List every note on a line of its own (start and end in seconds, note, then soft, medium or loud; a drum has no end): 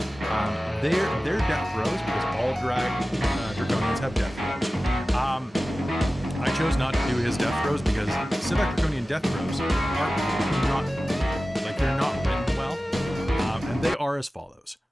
0.00 0.42 C#2 loud
0.00 tambourine medium
0.00 crash medium
0.21 0.40 F#2 medium
0.21 0.41 C#3 medium
0.21 0.41 F#3 medium
0.21 0.42 A#3 medium
0.21 0.42 C#4 loud
0.21 0.42 F#4 loud
0.21 0.45 C#5 medium
0.21 0.45 E5 medium
0.21 tambourine medium
0.46 0.89 E2 medium
0.46 0.68 C#5 medium
0.46 0.69 E5 medium
0.46 tambourine soft
0.46 crash medium
0.69 0.91 A4 medium
0.69 0.92 C#5 medium
0.82 tambourine soft
0.92 1.13 D#2 medium
0.92 1.10 F#2 loud
0.92 1.11 C#3 loud
0.92 1.11 F#3 loud
0.92 1.12 A#3 loud
0.92 1.12 C#4 loud
0.92 1.12 F#4 loud
0.92 1.13 A4 medium
0.92 1.15 C#5 medium
0.92 snare loud
0.92 tambourine loud
0.92 crash medium
1.16 1.37 C#2 medium
1.16 1.38 E4 medium
1.16 1.39 A4 medium
1.27 tambourine soft
1.39 1.81 F#1 medium
1.39 1.57 F#2 medium
1.39 1.57 C#3 medium
1.39 1.58 F#3 loud
1.39 1.58 A#3 medium
1.39 1.59 C#4 loud
1.39 1.58 F#4 loud
1.39 1.59 F#5 medium
1.39 1.60 A#5 medium
1.39 kick loud
1.39 tambourine soft
1.39 crash medium
1.52 tambourine medium
1.61 1.83 F#5 medium
1.61 1.84 A#5 medium
1.61 tambourine medium
1.76 tambourine soft
1.85 2.28 A#1 medium
1.85 2.06 E5 medium
1.85 2.07 G#5 medium
1.85 snare loud
1.85 tambourine medium
1.85 crash medium
2.08 2.26 F#2 medium
2.08 2.26 C#3 medium
2.08 2.27 F#3 medium
2.08 2.27 A#3 medium
2.08 2.27 C#4 medium
2.08 2.28 F#4 loud
2.08 2.29 E5 medium
2.08 2.30 G#5 loud
2.08 tambourine medium
2.20 tambourine soft
2.31 2.74 F#1 medium
2.31 2.53 E5 medium
2.31 2.54 G#5 medium
2.31 crash medium
2.45 tambourine soft
2.56 3.00 F#5 medium
2.56 tambourine medium
2.68 tambourine soft
2.76 3.20 B1 medium
2.76 2.95 F#2 medium
2.76 2.96 C#3 loud
2.76 2.96 F#3 loud
2.76 2.96 A#3 loud
2.76 2.96 C#4 loud
2.76 2.97 F#4 loud
2.76 snare medium
2.80 tambourine medium
3.00 snare medium
3.00 tambourine soft
3.13 snare medium
3.13 tambourine soft
3.21 3.35 F#1 medium
3.21 3.33 F#2 medium
3.21 3.33 C#3 medium
3.21 kick loud
3.21 snare loud
3.21 crash loud
3.34 3.57 F#1 medium
3.34 3.53 F#2 medium
3.34 3.54 C#3 medium
3.57 3.69 F#1 medium
3.57 3.68 F#2 medium
3.57 3.70 C#3 medium
3.69 3.81 F#1 medium
3.69 3.81 F#2 medium
3.69 3.81 C#3 medium
3.69 snare loud
3.69 open hi-hat medium
3.81 3.93 D#2 medium
3.81 3.92 D#3 medium
3.81 3.93 A#3 loud
3.92 4.15 F#1 medium
3.92 4.11 F#2 medium
3.92 4.12 C#3 medium
4.16 kick loud
4.16 snare loud
4.16 open hi-hat medium
4.27 muted overdriven electric guitar stroke medium
4.27 muted picked electric bass stroke soft
4.38 4.51 F#1 medium
4.38 4.48 F#2 medium
4.38 4.50 C#3 loud
4.49 muted overdriven electric guitar stroke medium
4.49 muted picked electric bass stroke soft
4.62 muted picked electric bass stroke soft
4.62 muted overdriven electric guitar stroke medium
4.62 snare loud
4.62 open hi-hat medium
4.74 4.85 F#1 medium
4.74 4.86 F#2 medium
4.74 4.84 C#3 medium
4.85 4.97 B1 loud
4.85 4.96 B2 medium
4.85 4.97 F#3 loud
4.85 kick medium
5.09 kick loud
5.09 snare loud
5.09 open hi-hat medium
5.55 5.65 F#1 medium
5.55 5.67 F#2 medium
5.55 5.67 C#3 medium
5.55 snare loud
5.55 open hi-hat medium
5.66 5.75 F#1 medium
5.66 5.77 F#2 medium
5.66 5.78 C#3 medium
5.76 5.87 F#1 medium
5.76 5.90 F#2 medium
5.76 5.88 C#3 medium
5.88 6.00 E2 loud
5.88 6.00 E3 medium
5.88 6.01 B3 loud
6.01 6.23 F#1 medium
6.01 6.20 F#2 medium
6.01 6.21 C#3 medium
6.01 kick loud
6.01 snare loud
6.01 open hi-hat medium
6.24 6.35 F#1 medium
6.24 6.34 F#2 medium
6.24 6.35 C#3 medium
6.35 6.46 F#1 medium
6.35 6.47 F#2 medium
6.35 6.45 C#3 medium
6.46 6.69 C#2 loud
6.46 6.69 C#3 loud
6.46 6.70 G#3 loud
6.46 6.71 C#4 loud
6.46 snare loud
6.46 open hi-hat medium
6.70 6.82 F#1 medium
6.70 6.80 F#2 medium
6.70 6.82 C#3 medium
6.70 kick medium
6.82 muted overdriven electric guitar stroke medium
6.82 muted picked electric bass stroke soft
6.93 7.04 F#1 loud
6.93 7.03 F#2 medium
6.93 7.04 C#3 loud
6.93 kick loud
6.93 snare loud
6.93 crash loud
7.05 7.27 F#1 medium
7.05 7.24 F#2 medium
7.05 7.24 C#3 medium
7.16 tambourine soft
7.28 7.38 F#1 medium
7.28 7.39 F#2 medium
7.28 7.39 C#3 medium
7.39 7.50 F#1 medium
7.39 7.52 F#2 medium
7.39 7.50 C#3 medium
7.39 snare loud
7.39 open hi-hat medium
7.39 tambourine loud
7.50 7.62 D#2 loud
7.50 7.62 D#3 medium
7.50 7.63 A#3 loud
7.62 7.84 F#1 medium
7.62 7.82 F#2 medium
7.62 7.82 C#3 medium
7.62 tambourine medium
7.86 kick loud
7.86 snare loud
7.86 open hi-hat medium
7.86 tambourine medium
7.97 muted overdriven electric guitar stroke medium
7.97 muted picked electric bass stroke soft
8.08 8.19 F#1 loud
8.08 8.20 F#2 loud
8.08 8.20 C#3 loud
8.08 tambourine medium
8.19 muted picked electric bass stroke soft
8.19 muted overdriven electric guitar stroke medium
8.30 muted picked electric bass stroke soft
8.30 muted overdriven electric guitar stroke medium
8.30 snare loud
8.30 open hi-hat medium
8.30 tambourine loud
8.42 8.54 F#1 medium
8.42 8.56 F#2 medium
8.42 8.54 C#3 medium
8.55 8.66 B1 loud
8.55 8.66 B2 medium
8.55 8.67 F#3 loud
8.55 kick medium
8.55 tambourine medium
8.78 kick loud
8.78 snare loud
8.78 open hi-hat medium
9.03 tambourine soft
9.24 9.35 F#1 medium
9.24 9.35 F#2 medium
9.24 9.35 C#3 medium
9.24 snare loud
9.24 open hi-hat medium
9.24 tambourine loud
9.36 9.47 F#1 medium
9.36 9.47 F#2 medium
9.36 9.48 C#3 medium
9.48 9.58 F#1 medium
9.48 9.60 F#2 medium
9.48 9.59 C#3 medium
9.48 tambourine medium
9.59 9.70 E2 loud
9.59 9.70 E3 medium
9.59 9.71 B3 loud
9.70 9.93 C#2 loud
9.70 9.92 C#3 medium
9.70 9.93 G#3 medium
9.70 9.93 C#4 loud
9.70 kick loud
9.70 snare loud
9.70 open hi-hat medium
9.70 tambourine medium
9.93 10.05 F#2 medium
9.93 10.04 F#3 medium
9.93 10.05 C#4 medium
9.93 tambourine medium
10.06 10.17 F#1 medium
10.06 10.17 F#2 medium
10.06 10.17 C#3 loud
10.16 10.38 G#1 loud
10.16 10.40 G#2 loud
10.16 10.40 D#3 loud
10.16 10.40 G#3 loud
10.16 snare medium
10.16 tambourine medium
10.28 snare medium
10.39 10.49 F#1 loud
10.39 10.51 F#2 medium
10.39 10.51 C#3 loud
10.39 snare loud
10.50 10.62 B1 medium
10.50 10.63 B2 medium
10.50 10.63 F#3 loud
10.50 snare medium
10.62 10.73 F#1 medium
10.62 10.74 F#2 loud
10.62 10.75 C#3 loud
10.62 10.86 A4 loud
10.62 kick loud
10.62 snare loud
10.62 open hi-hat medium
10.62 tambourine soft
10.74 10.96 F#1 medium
10.74 10.94 F#2 medium
10.74 10.94 C#3 medium
10.86 11.08 C#5 medium
10.86 tambourine medium
10.97 11.08 F#1 medium
10.97 11.08 F#2 medium
10.97 11.08 C#3 medium
11.08 11.20 F#1 medium
11.08 11.21 F#2 medium
11.08 11.20 C#3 medium
11.08 11.76 E5 loud
11.08 snare loud
11.08 open hi-hat medium
11.08 tambourine medium
11.20 11.32 D#2 medium
11.20 11.32 D#3 medium
11.20 11.32 A#3 medium
11.20 kick loud
11.32 11.54 F#1 medium
11.32 11.51 F#2 medium
11.32 11.51 C#3 medium
11.32 tambourine medium
11.55 snare loud
11.55 open hi-hat medium
11.55 tambourine medium
11.67 muted picked electric bass stroke soft
11.67 muted overdriven electric guitar stroke medium
11.78 11.89 F#1 medium
11.78 11.89 F#2 medium
11.78 11.90 C#3 medium
11.78 12.01 C#5 medium
11.78 kick loud
11.78 tambourine medium
11.89 muted picked electric bass stroke soft
11.89 muted overdriven electric guitar stroke medium
11.89 tambourine soft
12.00 12.24 E5 medium
12.00 muted picked electric bass stroke soft
12.00 muted overdriven electric guitar stroke medium
12.00 snare loud
12.00 open hi-hat medium
12.00 tambourine loud
12.12 12.23 F#1 medium
12.12 12.25 F#2 medium
12.12 12.25 C#3 medium
12.25 12.36 B1 medium
12.25 12.36 B2 medium
12.25 12.36 F#3 loud
12.25 12.47 C#5 medium
12.25 kick loud
12.37 tambourine soft
12.47 13.37 A#4 loud
12.47 kick loud
12.47 snare loud
12.47 open hi-hat medium
12.47 tambourine soft
12.71 tambourine medium
12.92 13.04 F#1 medium
12.92 13.05 F#2 medium
12.92 13.05 C#3 medium
12.92 snare loud
12.92 open hi-hat medium
12.92 tambourine loud
13.05 13.16 F#1 medium
13.05 13.16 F#2 medium
13.05 13.17 C#3 medium
13.15 13.27 F#1 medium
13.15 13.28 F#2 medium
13.15 13.28 C#3 medium
13.15 tambourine medium
13.28 13.39 E2 loud
13.28 13.39 E3 medium
13.28 13.40 B3 loud
13.28 kick loud
13.38 13.61 F#1 medium
13.38 13.58 F#2 medium
13.38 13.58 C#3 medium
13.38 snare loud
13.38 open hi-hat medium
13.38 tambourine medium
13.61 13.73 F#1 medium
13.61 13.73 F#2 medium
13.61 13.74 C#3 medium
13.61 tambourine medium
13.73 13.84 F#1 medium
13.73 13.86 F#2 medium
13.73 13.84 C#3 medium
13.73 tambourine soft
13.83 13.94 C#2 loud
13.83 13.94 C#3 medium
13.83 13.94 G#3 loud
13.83 13.94 C#4 loud
13.83 13.94 A4 loud
13.83 snare loud
13.83 open hi-hat medium
13.83 tambourine loud